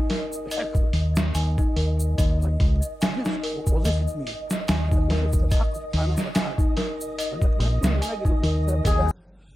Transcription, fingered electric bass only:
0.93 D#2
1.35 D#2
1.76 D#2
2.18 D#2
2.60 C#2
3.85 D#2
4.69 D#2
5.94 D#2
7.59 A#1
7.83 C#2
8.43 D#2
8.85 D#2

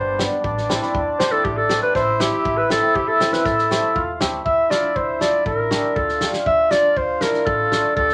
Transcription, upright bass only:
Already playing: G1
0.44 A1
0.94 E2
1.07 E2
1.45 A1
1.95 A1
2.45 A1
2.95 E2
3.08 E2
3.46 A1
3.96 E2
4.21 D2
4.46 D2
4.96 D2
5.45 A1
5.96 D2
6.46 D2
6.96 D2
7.46 A1
7.97 D2

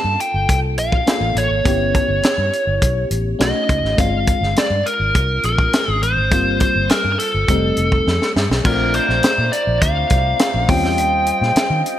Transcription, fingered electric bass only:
0.04 G2
0.34 G1
0.49 C2
0.78 A#1
1.21 A1
1.35 A1
1.49 G#1
1.66 G1
2.08 G1
2.38 G2
2.67 G1
2.82 B1
3.11 A1
3.40 B1
3.69 C#2
3.83 G#1
3.98 G1
4.41 G1
4.55 muted fingered electric bass stroke
4.70 G2
5.00 G#1
5.15 C2
5.44 A#1
5.88 G#1
6.02 A1
6.17 G#1
6.32 G1
6.76 G1
7.05 G2
7.34 G1
7.49 F1
7.77 F1
8.07 F2
8.36 G2
8.50 B1
8.65 A#1
9.09 A#1
9.38 A#2
9.67 A#1
9.81 D2
10.11 C2
10.54 A#1
10.69 D#2
10.83 E2
10.98 D#2
11.41 A#2
11.56 muted fingered electric bass stroke
11.70 D#3

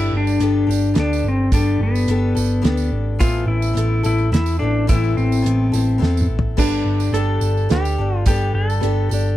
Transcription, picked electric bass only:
0.12 G1
0.40 G1
0.68 G1
0.97 D2
1.23 G1
1.53 G1
1.79 G1
2.08 G1
2.36 G1
2.64 D2
2.92 G#1
3.21 A1
3.47 A1
3.76 A1
4.05 A1
4.32 E2
4.61 A1
4.90 A1
5.17 A1
5.46 A1
5.73 A1
6.01 E2
6.29 A1
6.58 G1
6.85 G1
7.12 G1
7.41 G1
7.70 D2
7.99 G1
8.27 G1
8.54 G1
8.82 G1
9.11 G1

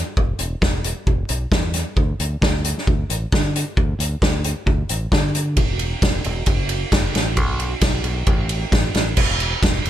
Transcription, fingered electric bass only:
0.17 E1
0.39 E1
0.61 E1
1.07 E1
1.30 B1
1.51 E2
1.96 D2
2.20 D2
2.41 D2
2.87 D2
3.10 A1
3.32 D3
3.77 D2
3.99 D2
4.22 D2
4.66 D2
4.90 A1
5.12 D3
5.57 E1
6.02 E1
6.25 E1
6.47 F#1
6.92 F#1
7.14 A1
7.37 B1
7.81 B1
8.04 B1
8.27 A1
8.72 A1
8.94 A1
9.17 E1
9.62 E1
9.85 E1

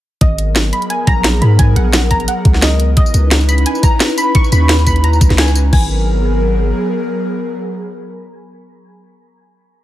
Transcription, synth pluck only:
0.21 D#5
0.73 B5
0.90 G#5
1.07 A#5
1.42 B5
1.59 G#5
1.76 F#5
2.11 A#5
2.28 F#5
2.63 D#5
2.97 D#5
3.49 B5
3.66 G#5
3.83 A#5
4.18 B5
4.35 C#6
4.52 B5
4.87 B5
5.04 A#5
5.39 G#5
5.73 G#5

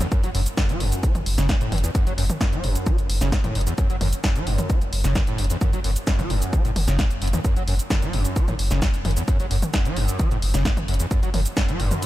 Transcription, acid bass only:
0.00 E2
0.12 F#2
0.23 F#3
0.34 F#2
0.57 F#2
0.69 F#3
0.80 F#2
1.03 F#3
1.38 C#3
1.49 F#2
1.61 A2
1.72 F#2
1.84 E2
1.95 F#2
2.07 F#3
2.18 F#2
2.41 F#2
2.52 F#3
2.64 F#2
2.86 F#3
3.21 C#3
3.32 F#2
3.44 A2
3.55 F#2
3.67 E2
3.78 F#2
3.90 F#3
4.01 F#2
4.24 F#2
4.36 F#3
4.47 F#2
4.70 F#3
5.04 C#3
5.16 F#2
5.27 A2
5.39 F#2
5.50 E2
5.62 F#2
5.73 F#3
5.84 F#2
6.07 F#2
6.19 F#3
6.30 F#2
6.53 F#3
6.65 A2
6.88 C#3
6.99 F#2
7.22 F#2
7.33 E2
7.45 F#2
7.56 F#3
7.68 F#2
7.91 F#2
8.02 F#3
8.13 F#2
8.36 F#3
8.48 A2
8.71 C#3
8.82 F#2
9.05 F#2
9.17 E2
9.28 F#2
9.40 F#3
9.51 F#2
9.74 F#2
9.85 F#3
9.97 F#2
10.20 F#3
10.31 A2
10.54 C#3
10.65 F#2
10.88 F#2
11.00 E2
11.11 F#2
11.23 F#3
11.34 F#2
11.57 F#2
11.68 F#3
11.80 F#2
12.03 F#3

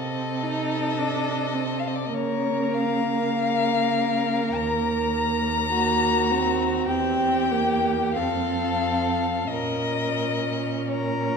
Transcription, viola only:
Already playing: C4
0.43 D#4
0.98 D4
1.55 C4
2.13 A#3
5.74 A#3
6.31 C4
6.90 C4
7.51 A#3
8.16 C4
9.50 C#4

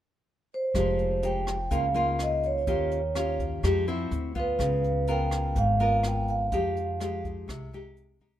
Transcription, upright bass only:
0.74 F1
1.71 C#2
2.67 D#2
3.63 F2
4.11 D2
4.59 C#2
5.56 G#1
6.52 F2
7.48 C2

